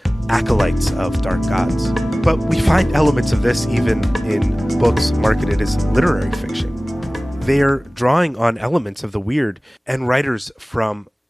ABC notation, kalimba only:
X:1
M:4/4
L:1/16
Q:"Swing 16ths" 1/4=110
K:Am
V:1 name="Kalimba"
A, z E z D2 C2 A, A, z B, z A,2 E | A, z E z D2 C2 A, A, z B, z A,2 E | A, z E z D2 B,2 A, A, z B, z A,2 E | A, z E z D2 C2 A, A, z B, z A,2 E |]